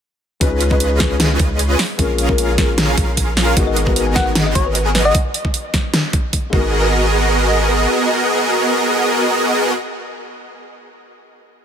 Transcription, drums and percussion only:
0.41 kick, closed hi-hat
0.61 closed hi-hat
0.71 kick
0.80 closed hi-hat
1.00 kick, snare, closed hi-hat
1.20 snare, closed hi-hat
1.39 kick, closed hi-hat
1.59 closed hi-hat
1.79 snare, open hi-hat
1.99 kick, closed hi-hat
2.18 closed hi-hat
2.29 kick
2.38 closed hi-hat
2.58 kick, snare, closed hi-hat
2.78 snare, closed hi-hat
2.98 kick, closed hi-hat
3.17 kick, closed hi-hat
3.37 snare, open hi-hat
3.57 kick, closed hi-hat
3.76 closed hi-hat
3.87 kick
3.96 closed hi-hat
4.16 kick, snare, closed hi-hat
4.35 snare, closed hi-hat
4.55 kick, closed hi-hat
4.75 closed hi-hat
4.95 snare, open hi-hat
5.15 kick, closed hi-hat
5.34 closed hi-hat
5.45 kick
5.54 closed hi-hat
5.74 kick, snare, closed hi-hat
5.94 snare, closed hi-hat
6.13 kick, closed hi-hat
6.33 kick, closed hi-hat
6.53 kick

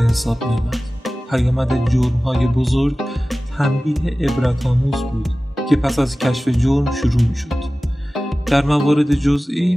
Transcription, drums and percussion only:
0.09 kick, closed hi-hat, crash
0.58 kick
0.72 cross-stick, snare, closed hi-hat
1.05 cross-stick, snare
1.38 kick, closed hi-hat
1.86 kick, cross-stick
2.03 snare, closed hi-hat
2.35 kick
2.67 kick, closed hi-hat
3.16 kick
3.30 cross-stick, snare, closed hi-hat
3.96 kick, closed hi-hat
4.28 cross-stick, snare
4.44 kick, cross-stick
4.61 snare, closed hi-hat
5.25 kick, closed hi-hat
5.58 high bongo
5.74 kick
5.89 cross-stick, snare, closed hi-hat, high bongo
6.21 cross-stick, snare, high bongo, low bongo
6.54 kick, closed hi-hat
7.02 kick, cross-stick
7.19 snare, closed hi-hat
7.51 kick, high bongo, low bongo
7.83 kick, closed hi-hat
8.16 high bongo
8.32 kick
8.47 cross-stick, snare, closed hi-hat, high bongo
8.80 high bongo, low bongo
9.12 kick, closed hi-hat

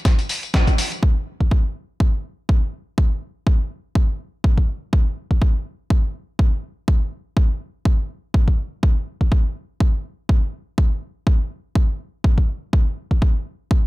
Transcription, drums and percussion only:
0.05 kick, snare, closed hi-hat, tambourine
0.19 closed hi-hat, tambourine
0.29 open hi-hat, tambourine
0.43 closed hi-hat, tambourine
0.54 kick, snare, closed hi-hat, tambourine
0.67 kick, closed hi-hat, tambourine
0.78 open hi-hat, tambourine
0.92 closed hi-hat, tambourine
1.03 kick
1.41 kick
1.51 kick
2.00 kick
2.49 kick
2.98 kick
3.47 kick
3.95 kick
4.44 kick
4.58 kick
4.93 kick
5.31 kick
5.42 kick
5.90 kick
6.39 kick
6.88 kick
7.37 kick
7.85 kick
8.34 kick
8.48 kick
8.83 kick
9.21 kick
9.32 kick
9.80 kick
10.29 kick
10.78 kick
11.27 kick
11.75 kick
12.24 kick
12.38 kick
12.73 kick
13.11 kick
13.22 kick
13.71 kick

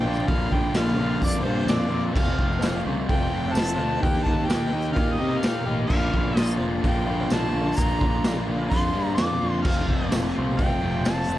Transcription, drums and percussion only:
0.28 kick, open hi-hat
0.52 kick
0.74 snare, open hi-hat, tambourine
1.22 kick, open hi-hat
1.68 snare, open hi-hat, tambourine
2.16 kick, crash
2.39 kick
2.62 snare, open hi-hat, tambourine
3.09 kick, open hi-hat
3.55 snare, open hi-hat, tambourine
4.03 kick, open hi-hat
4.26 kick
4.50 snare, open hi-hat, tambourine
4.96 kick, open hi-hat
5.43 snare, open hi-hat, tambourine
5.90 kick, crash
6.14 kick
6.37 snare, open hi-hat, tambourine
6.84 kick, open hi-hat
7.30 snare, open hi-hat, tambourine
7.78 kick, open hi-hat
8.01 kick
8.24 snare, open hi-hat, tambourine
8.71 kick, open hi-hat
9.18 snare, open hi-hat, tambourine
9.65 kick, crash
9.89 kick
10.12 snare, open hi-hat, tambourine
10.58 kick, open hi-hat
11.05 snare, open hi-hat, tambourine

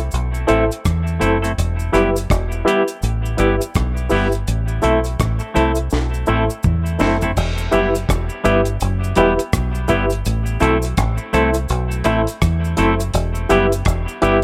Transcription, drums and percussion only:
0.11 closed hi-hat, cabasa
0.34 cabasa
0.48 closed hi-hat, cabasa
0.71 closed hi-hat, cabasa
0.85 kick, cross-stick, closed hi-hat, cabasa
1.07 cabasa
1.21 closed hi-hat, cabasa
1.44 closed hi-hat, cabasa
1.58 closed hi-hat, cabasa
1.79 cabasa
1.94 cross-stick, closed hi-hat, cabasa
2.16 closed hi-hat, cabasa
2.30 kick, cross-stick, closed hi-hat, cabasa
2.52 cabasa
2.68 closed hi-hat, cabasa
2.88 closed hi-hat, cabasa
3.02 closed hi-hat, cabasa
3.25 cabasa
3.38 closed hi-hat, cabasa
3.61 closed hi-hat, cabasa
3.75 kick, cross-stick, closed hi-hat, cabasa
3.97 cabasa
4.10 open hi-hat, cabasa
4.32 closed hi-hat, cabasa
4.47 closed hi-hat, cabasa
4.68 cabasa
4.82 closed hi-hat, cabasa
5.04 closed hi-hat, cabasa
5.20 kick, cross-stick, closed hi-hat, cabasa
5.39 cabasa
5.56 closed hi-hat, cabasa
5.75 closed hi-hat, cabasa
5.90 snare, cabasa
6.14 cabasa
6.26 cabasa
6.50 cabasa
6.63 kick, mid tom, cabasa
6.86 cabasa
6.99 snare, cabasa
7.21 floor tom, cabasa
7.37 crash, cabasa
7.58 cabasa
7.72 closed hi-hat, cabasa
7.95 closed hi-hat, cabasa
8.09 kick, cross-stick, closed hi-hat, cabasa
8.29 cabasa
8.45 closed hi-hat, cabasa
8.65 closed hi-hat, cabasa
8.80 closed hi-hat, cabasa
9.04 cabasa
9.15 closed hi-hat, cabasa
9.39 closed hi-hat, cabasa
9.53 kick, cross-stick, closed hi-hat, cabasa
9.75 cabasa
9.88 kick, closed hi-hat, cabasa
10.10 closed hi-hat, cabasa
10.25 closed hi-hat, cabasa
10.46 cabasa
10.60 closed hi-hat, cabasa
10.82 closed hi-hat, cabasa
10.97 kick, cross-stick, closed hi-hat, cabasa
11.18 cabasa
11.34 closed hi-hat, cabasa
11.54 closed hi-hat, cabasa
11.69 closed hi-hat, cabasa
11.91 cabasa
12.04 closed hi-hat, cabasa
12.27 closed hi-hat, cabasa
12.42 kick, cross-stick, closed hi-hat, cabasa
12.65 cabasa
12.77 closed hi-hat, cabasa
13.00 closed hi-hat, cabasa
13.14 closed hi-hat, cabasa
13.35 cabasa
13.50 closed hi-hat, cabasa
13.72 closed hi-hat, cabasa
13.85 kick, cross-stick, closed hi-hat, cabasa
14.08 cabasa
14.22 closed hi-hat, cabasa

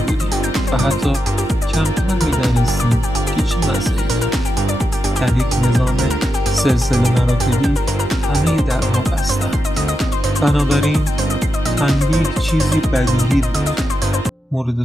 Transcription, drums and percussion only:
0.08 kick, shaker
0.20 shaker
0.32 open hi-hat
0.44 shaker
0.55 kick, snare, shaker
0.67 shaker
0.79 open hi-hat
0.91 shaker
1.02 kick, shaker
1.14 open hi-hat, shaker
1.26 open hi-hat
1.38 shaker
1.50 kick, shaker
1.62 shaker
1.73 open hi-hat
1.85 shaker
1.97 kick, shaker
2.09 shaker
2.21 open hi-hat
2.33 shaker
2.44 kick, snare, shaker
2.56 shaker
2.68 open hi-hat
2.80 shaker
2.91 kick, shaker
3.03 shaker
3.15 open hi-hat
3.27 shaker
3.39 kick, shaker
3.51 shaker
3.62 open hi-hat
3.74 shaker
3.86 kick, shaker
3.98 shaker
4.10 open hi-hat
4.22 shaker
4.33 kick, snare, shaker
4.45 shaker
4.57 open hi-hat
4.69 shaker
4.80 kick, shaker
4.92 open hi-hat, shaker
5.04 open hi-hat
5.16 shaker
5.28 kick, shaker
5.40 shaker
5.51 open hi-hat
5.63 shaker
5.75 kick, shaker
5.87 shaker
5.99 open hi-hat
6.11 shaker
6.22 kick, snare, shaker
6.34 shaker
6.46 open hi-hat
6.58 shaker
6.69 kick, shaker
6.81 open hi-hat, shaker
6.93 open hi-hat
7.05 shaker
7.17 kick, shaker
7.29 shaker
7.40 open hi-hat
7.52 shaker
7.64 kick, shaker
7.76 shaker
7.87 open hi-hat
7.99 shaker
8.11 kick, snare, shaker
8.23 shaker
8.35 open hi-hat
8.47 shaker
8.58 kick, shaker
8.70 open hi-hat, shaker
8.82 open hi-hat
8.94 shaker
9.06 kick, shaker
9.18 shaker
9.29 open hi-hat
9.41 shaker
9.53 kick, shaker
9.65 shaker
9.76 open hi-hat
9.88 shaker
10.00 kick, snare, shaker
10.12 shaker
10.24 open hi-hat
10.36 shaker
10.47 kick, shaker
10.59 shaker
10.71 open hi-hat
10.83 shaker
10.95 kick, shaker
11.07 shaker
11.18 open hi-hat
11.30 shaker
11.42 kick, shaker
11.54 shaker
11.65 open hi-hat
11.77 shaker
11.89 kick, snare, shaker
12.01 shaker
12.13 open hi-hat
12.25 shaker
12.36 kick, shaker
12.48 open hi-hat, shaker
12.60 open hi-hat
12.72 shaker
12.84 kick, shaker
12.96 shaker
13.07 open hi-hat
13.19 shaker
13.31 kick, shaker
13.43 shaker
13.54 open hi-hat
13.66 shaker
13.78 kick, snare, shaker
13.90 shaker
14.02 open hi-hat
14.14 shaker
14.25 kick, shaker

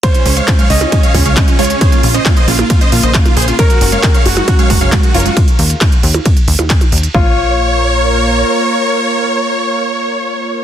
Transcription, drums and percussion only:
0.03 kick, closed hi-hat, ride
0.14 closed hi-hat
0.26 open hi-hat
0.37 closed hi-hat
0.48 kick, clap, closed hi-hat, ride
0.59 closed hi-hat
0.70 open hi-hat
0.81 closed hi-hat, percussion blips
0.92 kick, closed hi-hat, ride, percussion blips
1.03 closed hi-hat
1.14 kick, open hi-hat
1.26 closed hi-hat
1.37 kick, clap, closed hi-hat, ride
1.48 closed hi-hat
1.59 open hi-hat
1.64 closed hi-hat
1.70 closed hi-hat
1.81 kick, closed hi-hat, ride
1.92 closed hi-hat
2.03 open hi-hat
2.14 closed hi-hat
2.26 kick, clap, closed hi-hat, ride, percussion blips
2.37 closed hi-hat
2.48 open hi-hat
2.59 closed hi-hat, percussion blips
2.70 kick, closed hi-hat, ride
2.81 closed hi-hat
2.92 open hi-hat
3.03 closed hi-hat
3.14 kick, clap, closed hi-hat, ride
3.26 closed hi-hat, percussion blips
3.37 open hi-hat
3.42 closed hi-hat
3.48 closed hi-hat
3.59 kick, closed hi-hat, ride
3.70 closed hi-hat
3.81 open hi-hat
3.92 closed hi-hat
4.03 kick, clap, closed hi-hat, ride
4.14 closed hi-hat
4.26 open hi-hat
4.37 closed hi-hat, percussion blips
4.48 kick, closed hi-hat, ride, percussion blips
4.59 closed hi-hat
4.70 kick, open hi-hat
4.81 closed hi-hat
4.92 kick, clap, closed hi-hat, ride
5.03 closed hi-hat
5.14 open hi-hat
5.20 closed hi-hat
5.26 closed hi-hat
5.37 kick, closed hi-hat, ride
5.48 closed hi-hat
5.59 open hi-hat
5.70 closed hi-hat
5.81 kick, clap, closed hi-hat, ride, percussion blips
5.92 closed hi-hat
6.03 open hi-hat
6.14 closed hi-hat, percussion blips
6.26 kick, closed hi-hat, ride
6.37 closed hi-hat
6.48 open hi-hat
6.59 closed hi-hat, percussion blips
6.70 kick, clap, closed hi-hat, ride
6.81 closed hi-hat, percussion blips
6.92 open hi-hat
6.98 closed hi-hat
7.03 closed hi-hat
7.14 kick

